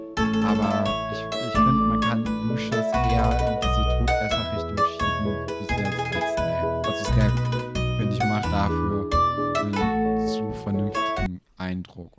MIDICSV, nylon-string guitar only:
0, 0, Header, 1, 2, 480
1, 0, Start_track
1, 0, Key_signature, 3, "major"
1, 0, Tempo, 459067
1, 179, Time_signature, 6, 3, 24, 8
1, 11776, End_track
2, 0, Start_track
2, 0, Title_t, "Nylon-string guitar"
2, 0, Program_c, 0, 24
2, 0, Note_on_c, 0, 64, 39
2, 0, Note_on_c, 0, 69, 37
2, 0, Note_on_c, 0, 73, 39
2, 129, Note_off_c, 0, 69, 0
2, 134, Note_off_c, 0, 64, 0
2, 137, Note_off_c, 0, 73, 0
2, 191, Note_on_c, 0, 57, 63
2, 428, Note_on_c, 0, 64, 42
2, 428, Note_on_c, 0, 69, 35
2, 435, Note_on_c, 0, 73, 45
2, 651, Note_off_c, 0, 64, 0
2, 654, Note_off_c, 0, 69, 0
2, 662, Note_on_c, 0, 64, 43
2, 666, Note_off_c, 0, 57, 0
2, 666, Note_off_c, 0, 73, 0
2, 670, Note_on_c, 0, 69, 42
2, 679, Note_on_c, 0, 73, 52
2, 898, Note_on_c, 0, 52, 59
2, 1060, Note_off_c, 0, 64, 0
2, 1062, Note_off_c, 0, 69, 0
2, 1069, Note_off_c, 0, 73, 0
2, 1164, Note_on_c, 0, 64, 45
2, 1169, Note_on_c, 0, 69, 42
2, 1171, Note_on_c, 0, 73, 55
2, 1378, Note_off_c, 0, 52, 0
2, 1391, Note_off_c, 0, 64, 0
2, 1392, Note_off_c, 0, 73, 0
2, 1395, Note_off_c, 0, 69, 0
2, 1402, Note_on_c, 0, 64, 52
2, 1406, Note_on_c, 0, 73, 48
2, 1408, Note_on_c, 0, 69, 39
2, 1587, Note_off_c, 0, 64, 0
2, 1588, Note_off_c, 0, 73, 0
2, 1590, Note_off_c, 0, 69, 0
2, 1632, Note_on_c, 0, 57, 67
2, 1875, Note_on_c, 0, 65, 44
2, 1880, Note_on_c, 0, 69, 38
2, 1885, Note_on_c, 0, 74, 45
2, 2101, Note_off_c, 0, 65, 0
2, 2104, Note_off_c, 0, 69, 0
2, 2105, Note_off_c, 0, 57, 0
2, 2106, Note_off_c, 0, 74, 0
2, 2113, Note_on_c, 0, 65, 48
2, 2118, Note_on_c, 0, 69, 48
2, 2119, Note_on_c, 0, 74, 51
2, 2344, Note_on_c, 0, 57, 66
2, 2506, Note_off_c, 0, 65, 0
2, 2508, Note_off_c, 0, 69, 0
2, 2509, Note_off_c, 0, 74, 0
2, 2603, Note_on_c, 0, 65, 49
2, 2608, Note_on_c, 0, 69, 53
2, 2614, Note_on_c, 0, 74, 61
2, 2821, Note_off_c, 0, 57, 0
2, 2833, Note_off_c, 0, 69, 0
2, 2835, Note_off_c, 0, 65, 0
2, 2842, Note_off_c, 0, 74, 0
2, 2847, Note_on_c, 0, 65, 44
2, 2847, Note_on_c, 0, 69, 41
2, 2854, Note_on_c, 0, 74, 55
2, 3028, Note_off_c, 0, 69, 0
2, 3029, Note_off_c, 0, 65, 0
2, 3033, Note_off_c, 0, 74, 0
2, 3070, Note_on_c, 0, 59, 69
2, 3322, Note_on_c, 0, 69, 48
2, 3330, Note_on_c, 0, 71, 36
2, 3334, Note_on_c, 0, 75, 53
2, 3540, Note_off_c, 0, 59, 0
2, 3540, Note_off_c, 0, 69, 0
2, 3544, Note_off_c, 0, 71, 0
2, 3548, Note_off_c, 0, 75, 0
2, 3552, Note_on_c, 0, 69, 49
2, 3556, Note_on_c, 0, 71, 43
2, 3563, Note_on_c, 0, 75, 59
2, 3778, Note_on_c, 0, 54, 64
2, 3941, Note_off_c, 0, 69, 0
2, 3944, Note_off_c, 0, 71, 0
2, 3946, Note_off_c, 0, 75, 0
2, 4030, Note_on_c, 0, 69, 54
2, 4041, Note_on_c, 0, 71, 46
2, 4047, Note_on_c, 0, 75, 59
2, 4249, Note_off_c, 0, 69, 0
2, 4252, Note_off_c, 0, 54, 0
2, 4258, Note_off_c, 0, 71, 0
2, 4261, Note_off_c, 0, 75, 0
2, 4261, Note_on_c, 0, 69, 43
2, 4269, Note_on_c, 0, 71, 49
2, 4276, Note_on_c, 0, 75, 58
2, 4450, Note_off_c, 0, 69, 0
2, 4455, Note_off_c, 0, 71, 0
2, 4458, Note_off_c, 0, 75, 0
2, 4490, Note_on_c, 0, 52, 67
2, 4763, Note_on_c, 0, 64, 41
2, 4768, Note_on_c, 0, 68, 38
2, 4774, Note_on_c, 0, 71, 49
2, 4969, Note_off_c, 0, 52, 0
2, 4984, Note_off_c, 0, 64, 0
2, 4984, Note_off_c, 0, 68, 0
2, 4990, Note_off_c, 0, 71, 0
2, 4995, Note_on_c, 0, 68, 39
2, 4999, Note_on_c, 0, 64, 46
2, 5002, Note_on_c, 0, 71, 47
2, 5226, Note_on_c, 0, 47, 56
2, 5387, Note_off_c, 0, 64, 0
2, 5387, Note_off_c, 0, 68, 0
2, 5390, Note_off_c, 0, 71, 0
2, 5484, Note_on_c, 0, 64, 43
2, 5489, Note_on_c, 0, 68, 44
2, 5493, Note_on_c, 0, 71, 55
2, 5702, Note_off_c, 0, 47, 0
2, 5708, Note_off_c, 0, 64, 0
2, 5712, Note_off_c, 0, 71, 0
2, 5713, Note_off_c, 0, 68, 0
2, 5719, Note_on_c, 0, 64, 47
2, 5725, Note_on_c, 0, 68, 45
2, 5728, Note_on_c, 0, 71, 44
2, 5954, Note_on_c, 0, 47, 64
2, 6112, Note_off_c, 0, 64, 0
2, 6114, Note_off_c, 0, 68, 0
2, 6114, Note_off_c, 0, 71, 0
2, 6206, Note_on_c, 0, 64, 43
2, 6211, Note_on_c, 0, 68, 42
2, 6215, Note_on_c, 0, 71, 43
2, 6416, Note_off_c, 0, 64, 0
2, 6417, Note_off_c, 0, 68, 0
2, 6423, Note_off_c, 0, 71, 0
2, 6428, Note_off_c, 0, 47, 0
2, 6428, Note_on_c, 0, 64, 46
2, 6432, Note_on_c, 0, 68, 39
2, 6436, Note_on_c, 0, 71, 52
2, 6668, Note_on_c, 0, 47, 68
2, 6825, Note_off_c, 0, 64, 0
2, 6825, Note_off_c, 0, 68, 0
2, 6829, Note_off_c, 0, 71, 0
2, 6922, Note_on_c, 0, 64, 47
2, 6929, Note_on_c, 0, 68, 47
2, 6937, Note_on_c, 0, 71, 54
2, 7142, Note_off_c, 0, 64, 0
2, 7144, Note_off_c, 0, 47, 0
2, 7146, Note_off_c, 0, 68, 0
2, 7154, Note_on_c, 0, 64, 41
2, 7157, Note_off_c, 0, 71, 0
2, 7160, Note_on_c, 0, 68, 38
2, 7169, Note_on_c, 0, 71, 44
2, 7342, Note_off_c, 0, 64, 0
2, 7344, Note_off_c, 0, 68, 0
2, 7350, Note_off_c, 0, 71, 0
2, 7401, Note_on_c, 0, 47, 70
2, 7662, Note_on_c, 0, 59, 46
2, 7667, Note_on_c, 0, 63, 40
2, 7672, Note_on_c, 0, 66, 51
2, 7857, Note_off_c, 0, 59, 0
2, 7860, Note_off_c, 0, 63, 0
2, 7865, Note_off_c, 0, 47, 0
2, 7870, Note_on_c, 0, 59, 45
2, 7871, Note_off_c, 0, 66, 0
2, 7874, Note_on_c, 0, 63, 42
2, 7884, Note_on_c, 0, 66, 47
2, 8101, Note_on_c, 0, 54, 68
2, 8259, Note_off_c, 0, 59, 0
2, 8260, Note_off_c, 0, 63, 0
2, 8267, Note_off_c, 0, 66, 0
2, 8368, Note_on_c, 0, 59, 59
2, 8373, Note_on_c, 0, 63, 50
2, 8376, Note_on_c, 0, 66, 54
2, 8572, Note_off_c, 0, 54, 0
2, 8574, Note_off_c, 0, 59, 0
2, 8576, Note_off_c, 0, 63, 0
2, 8580, Note_off_c, 0, 66, 0
2, 8585, Note_on_c, 0, 59, 43
2, 8590, Note_on_c, 0, 63, 40
2, 8593, Note_on_c, 0, 66, 51
2, 8772, Note_off_c, 0, 59, 0
2, 8773, Note_off_c, 0, 63, 0
2, 8776, Note_off_c, 0, 66, 0
2, 8838, Note_on_c, 0, 52, 74
2, 9076, Note_on_c, 0, 62, 47
2, 9081, Note_on_c, 0, 64, 42
2, 9085, Note_on_c, 0, 68, 43
2, 9293, Note_off_c, 0, 62, 0
2, 9299, Note_off_c, 0, 52, 0
2, 9299, Note_off_c, 0, 64, 0
2, 9300, Note_off_c, 0, 68, 0
2, 9305, Note_on_c, 0, 62, 44
2, 9312, Note_on_c, 0, 68, 53
2, 9313, Note_on_c, 0, 64, 42
2, 9536, Note_on_c, 0, 47, 54
2, 9692, Note_off_c, 0, 62, 0
2, 9696, Note_off_c, 0, 64, 0
2, 9696, Note_off_c, 0, 68, 0
2, 9788, Note_on_c, 0, 62, 50
2, 9793, Note_on_c, 0, 64, 54
2, 9803, Note_on_c, 0, 68, 60
2, 10001, Note_off_c, 0, 62, 0
2, 10006, Note_off_c, 0, 47, 0
2, 10011, Note_off_c, 0, 64, 0
2, 10013, Note_off_c, 0, 68, 0
2, 10014, Note_on_c, 0, 62, 46
2, 10024, Note_on_c, 0, 64, 37
2, 10025, Note_on_c, 0, 68, 49
2, 10202, Note_off_c, 0, 62, 0
2, 10207, Note_off_c, 0, 64, 0
2, 10209, Note_off_c, 0, 68, 0
2, 10251, Note_on_c, 0, 57, 64
2, 10500, Note_on_c, 0, 64, 37
2, 10504, Note_on_c, 0, 69, 40
2, 10511, Note_on_c, 0, 73, 43
2, 10718, Note_off_c, 0, 64, 0
2, 10724, Note_off_c, 0, 73, 0
2, 10726, Note_off_c, 0, 57, 0
2, 10728, Note_off_c, 0, 69, 0
2, 10731, Note_on_c, 0, 64, 42
2, 10739, Note_on_c, 0, 69, 43
2, 10740, Note_on_c, 0, 73, 47
2, 10971, Note_on_c, 0, 52, 56
2, 11127, Note_off_c, 0, 64, 0
2, 11131, Note_off_c, 0, 73, 0
2, 11133, Note_off_c, 0, 69, 0
2, 11223, Note_on_c, 0, 64, 54
2, 11228, Note_on_c, 0, 69, 41
2, 11233, Note_on_c, 0, 73, 57
2, 11447, Note_off_c, 0, 64, 0
2, 11448, Note_off_c, 0, 52, 0
2, 11451, Note_off_c, 0, 69, 0
2, 11459, Note_on_c, 0, 64, 43
2, 11460, Note_off_c, 0, 73, 0
2, 11464, Note_on_c, 0, 69, 44
2, 11472, Note_on_c, 0, 73, 45
2, 11648, Note_off_c, 0, 64, 0
2, 11651, Note_off_c, 0, 69, 0
2, 11656, Note_off_c, 0, 73, 0
2, 11708, Note_on_c, 0, 54, 56
2, 11776, Note_off_c, 0, 54, 0
2, 11776, End_track
0, 0, End_of_file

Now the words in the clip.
Aber ich, ich finde, man kann Lucius eher in diese Todesser-Richtung schieben bis jetzt als Snape. Also Snape, finde ich, macht dafür einen zu vernünftigen Eindruck.